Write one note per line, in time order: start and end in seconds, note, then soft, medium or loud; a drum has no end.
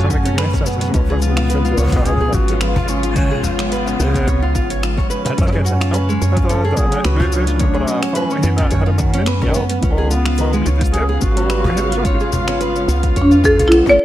0.00 0.90 F#2 loud
0.00 0.90 A2 medium
0.00 9.79 C#3 medium
0.00 0.63 F#3 medium
0.00 0.90 F#3 medium
0.00 0.62 A3 medium
0.00 0.62 C#4 medium
0.00 0.90 C#4 medium
0.00 0.11 F#4 loud
0.00 0.92 G#5 medium
0.10 0.63 C#4 medium
0.10 0.25 F#4 medium
0.10 kick loud
0.10 shaker medium
0.26 0.37 C#4 loud
0.26 closed hi-hat medium
0.26 shaker soft
0.38 0.52 B4 loud
0.38 finger snap medium
0.38 closed hi-hat soft
0.38 shaker soft
0.53 0.65 C#4 loud
0.53 kick medium
0.53 cajon slap medium
0.66 0.75 B3 medium
0.66 shaker medium
0.81 0.88 B3 medium
0.81 closed hi-hat medium
0.81 shaker soft
0.92 1.74 C#2 loud
0.92 5.34 F3 medium
0.92 2.29 G#3 medium
0.92 5.34 G#3 medium
0.92 3.14 B3 medium
0.92 2.29 C#4 medium
0.92 1.08 C#4 medium
0.92 5.34 F4 medium
0.92 2.30 F4 medium
0.92 kick loud
0.92 closed hi-hat soft
0.92 shaker soft
0.96 2.31 B4 loud
1.09 1.21 G#4 loud
1.09 cajon slap soft
1.22 2.07 B3 loud
1.22 1.36 F4 medium
1.22 shaker medium
1.37 1.49 F4 loud
1.37 finger snap medium
1.37 closed hi-hat medium
1.37 shaker soft
1.50 1.64 B4 medium
1.50 closed hi-hat soft
1.50 shaker soft
1.65 1.77 F4 loud
1.65 shaker soft
1.77 2.29 C#2 medium
1.77 1.92 C#5 medium
1.77 cajon slap soft
1.77 shaker medium
1.92 2.04 F4 medium
1.92 kick loud
1.92 closed hi-hat medium
1.92 shaker soft
2.05 2.19 C#4 medium
2.05 2.35 G#4 loud
2.05 cajon slap medium
2.05 closed hi-hat soft
2.05 shaker soft
2.21 2.32 G#4 loud
2.30 3.96 G#1 medium
2.30 3.12 G#3 medium
2.30 3.13 C#4 medium
2.30 3.13 F4 medium
2.30 2.48 F4 medium
2.30 2.54 F#4 loud
2.30 3.14 B4 loud
2.30 kick loud
2.30 shaker medium
2.48 2.60 C#4 medium
2.48 closed hi-hat medium
2.48 shaker soft
2.54 2.62 F#4 medium
2.61 2.91 F4 loud
2.61 2.75 B4 medium
2.61 finger snap medium
2.61 closed hi-hat soft
2.61 shaker soft
2.76 2.88 F4 loud
2.76 cajon bass medium
2.88 3.16 C#4 medium
2.88 3.03 C#5 medium
2.88 shaker medium
3.03 3.15 F4 medium
3.03 closed hi-hat medium
3.03 shaker soft
3.14 5.07 G#3 medium
3.14 9.78 C#4 medium
3.14 5.07 C#4 medium
3.14 3.29 C#4 loud
3.14 5.08 F4 medium
3.14 3.31 C#5 loud
3.14 kick loud
3.14 closed hi-hat soft
3.14 shaker soft
3.18 5.09 C#5 medium
3.31 3.43 G#4 loud
3.44 5.07 B3 loud
3.44 3.58 F4 medium
3.44 cajon bass medium
3.44 shaker medium
3.59 3.70 C#4 loud
3.59 finger snap medium
3.59 closed hi-hat medium
3.59 shaker soft
3.72 3.86 B4 medium
3.72 closed hi-hat soft
3.72 shaker soft
3.86 3.94 C#4 medium
3.86 shaker soft
3.99 4.23 C#2 medium
3.99 4.08 B3 loud
3.99 cajon slap soft
3.99 shaker medium
4.14 4.26 F4 loud
4.14 kick loud
4.14 closed hi-hat medium
4.14 shaker soft
4.27 4.56 C#2 medium
4.27 4.41 C#5 loud
4.27 kick medium
4.27 closed hi-hat soft
4.27 shaker soft
4.42 4.54 F4 loud
4.55 5.07 G#1 medium
4.55 4.69 F4 medium
4.55 kick loud
4.55 shaker medium
4.70 4.82 C#5 medium
4.70 closed hi-hat medium
4.70 shaker soft
4.83 4.96 F4 medium
4.83 finger snap medium
4.83 closed hi-hat soft
4.83 shaker soft
4.97 5.09 C#5 medium
4.97 kick medium
4.97 cajon slap medium
5.10 5.24 B4 medium
5.10 shaker medium
5.25 5.37 B4 medium
5.25 closed hi-hat medium
5.25 shaker soft
5.38 6.18 F#2 loud
5.38 9.79 A2 medium
5.38 9.79 F#3 medium
5.38 6.74 F#3 medium
5.38 5.51 C#4 medium
5.38 6.74 C#4 medium
5.38 6.75 C#5 loud
5.38 kick loud
5.38 closed hi-hat soft
5.38 shaker soft
5.53 5.65 G#4 loud
5.53 cajon slap soft
5.65 6.52 C#4 loud
5.65 5.80 F#4 medium
5.65 shaker medium
5.80 5.93 F4 loud
5.80 finger snap medium
5.80 closed hi-hat medium
5.80 shaker soft
5.93 6.08 B4 loud
5.93 closed hi-hat soft
5.93 shaker soft
6.09 6.21 G#3 medium
6.09 shaker soft
6.21 6.74 F#2 medium
6.21 6.36 C#5 medium
6.21 cajon slap soft
6.21 shaker medium
6.36 6.48 F4 medium
6.36 kick loud
6.36 closed hi-hat medium
6.36 shaker soft
6.49 6.63 C#4 medium
6.49 6.81 A4 loud
6.49 cajon slap medium
6.49 closed hi-hat soft
6.49 shaker soft
6.65 6.77 G#4 loud
6.76 7.58 F#3 medium
6.76 7.57 C#4 medium
6.76 6.91 F#4 medium
6.76 7.08 G#4 loud
6.76 7.58 C#5 loud
6.76 kick loud
6.76 shaker medium
6.92 7.03 C#4 medium
6.92 closed hi-hat medium
6.92 shaker soft
7.04 7.85 C#2 medium
7.04 7.36 F#4 loud
7.04 7.19 B4 loud
7.04 finger snap medium
7.04 closed hi-hat soft
7.04 shaker soft
7.20 7.32 F4 loud
7.20 cajon bass medium
7.32 7.61 D4 medium
7.32 7.47 C#5 medium
7.32 shaker medium
7.47 7.59 F4 medium
7.47 closed hi-hat soft
7.47 shaker soft
7.58 9.52 F#3 medium
7.58 9.51 A3 medium
7.58 9.52 C#4 medium
7.58 7.90 D4 medium
7.58 7.75 C#5 loud
7.58 kick loud
7.58 closed hi-hat soft
7.58 shaker soft
7.74 7.87 G#4 loud
7.88 9.55 C#4 loud
7.88 8.02 F#4 medium
7.88 shaker medium
8.03 8.15 C#4 loud
8.03 finger snap medium
8.03 closed hi-hat medium
8.03 shaker soft
8.15 8.30 B4 loud
8.15 closed hi-hat soft
8.15 shaker soft
8.30 8.38 C#4 medium
8.30 shaker soft
8.43 8.67 F#2 medium
8.43 8.52 B3 loud
8.43 cajon slap soft
8.43 shaker medium
8.58 8.71 F4 loud
8.58 kick loud
8.58 closed hi-hat medium
8.58 shaker soft
8.71 9.79 F#2 loud
8.71 8.86 C#5 loud
8.71 kick medium
8.71 closed hi-hat soft
8.71 shaker soft
8.86 8.98 F4 loud
8.99 9.14 F#4 medium
8.99 kick loud
8.99 shaker medium
9.14 9.26 C#4 loud
9.14 closed hi-hat medium
9.14 shaker soft
9.26 9.41 B4 loud
9.26 finger snap medium
9.26 closed hi-hat soft
9.26 shaker soft
9.42 9.54 C#4 loud
9.42 kick medium
9.42 cajon slap medium
9.54 9.64 B3 loud
9.54 shaker medium
9.70 9.77 B3 medium
9.70 closed hi-hat medium
9.70 shaker soft
9.80 10.63 C#2 loud
9.80 14.00 C#3 medium
9.80 11.17 G#3 medium
9.80 14.00 G#3 medium
9.80 14.00 B3 medium
9.80 11.18 C#4 medium
9.80 9.96 C#4 medium
9.80 11.19 F4 medium
9.80 14.00 F5 medium
9.80 kick loud
9.80 closed hi-hat soft
9.80 shaker soft
9.84 11.19 B4 loud
9.97 10.10 G#4 loud
9.97 cajon slap soft
10.10 10.62 B3 loud
10.10 10.24 F4 medium
10.10 shaker medium
10.25 10.38 F4 loud
10.25 finger snap medium
10.25 closed hi-hat medium
10.25 shaker soft
10.38 10.52 B4 loud
10.38 closed hi-hat soft
10.38 shaker soft
10.53 10.65 G#3 medium
10.53 shaker soft
10.66 11.18 C#2 medium
10.66 10.80 C#5 medium
10.66 cajon slap soft
10.66 shaker medium
10.81 10.93 F4 medium
10.81 kick loud
10.81 closed hi-hat medium
10.81 shaker soft
10.93 11.07 C#4 medium
10.93 11.06 G#4 loud
10.93 cajon slap medium
10.93 closed hi-hat soft
10.93 shaker soft
11.09 11.21 G#4 loud
11.20 12.85 G#1 medium
11.20 12.01 G#3 medium
11.20 12.01 C#4 medium
11.20 11.36 F4 medium
11.20 12.06 F#4 loud
11.20 12.03 B4 loud
11.20 12.02 F5 medium
11.20 kick loud
11.20 shaker medium
11.37 11.48 C#4 medium
11.37 closed hi-hat medium
11.37 shaker soft
11.49 11.64 B4 loud
11.49 finger snap medium
11.49 closed hi-hat soft
11.49 shaker soft
11.64 11.77 F4 loud
11.64 cajon bass medium
11.77 11.92 C#5 medium
11.77 shaker medium
11.92 12.04 F4 medium
11.92 closed hi-hat medium
11.92 shaker soft
12.03 13.95 G#3 medium
12.03 13.96 C#4 medium
12.03 13.71 F4 loud
12.03 13.97 F4 medium
12.03 12.20 C#5 loud
12.03 kick loud
12.03 closed hi-hat medium
12.03 shaker soft
12.07 13.97 C#5 medium
12.20 12.32 G#4 loud
12.20 shaker soft
12.32 12.47 F4 medium
12.32 cajon bass medium
12.32 shaker medium
12.48 12.59 C#4 loud
12.48 finger snap medium
12.48 closed hi-hat medium
12.48 shaker soft
12.61 12.75 B4 loud
12.61 closed hi-hat soft
12.61 shaker soft
12.76 12.83 C#4 medium
12.76 shaker soft
12.88 13.12 C#2 medium
12.88 12.97 B3 loud
12.88 cajon slap soft
12.88 shaker medium
13.03 13.15 F4 loud
13.03 kick loud
13.03 closed hi-hat medium
13.03 shaker soft
13.16 13.43 F2 medium
13.16 13.31 C#5 loud
13.16 kick medium
13.16 closed hi-hat soft
13.16 shaker soft
13.31 13.43 F4 loud
13.31 shaker soft
13.44 13.60 F2 medium
13.44 13.57 F4 medium
13.44 kick loud
13.44 shaker medium
13.59 13.82 B1 loud
13.59 13.70 F4 medium
13.59 cajon bass medium
13.59 closed hi-hat medium
13.59 shaker soft
13.72 13.85 B3 medium
13.72 finger snap medium
13.72 closed hi-hat soft
13.72 shaker soft
13.86 13.94 C#4 medium
13.86 kick medium
13.86 cajon slap medium
13.86 high tom soft
13.86 shaker soft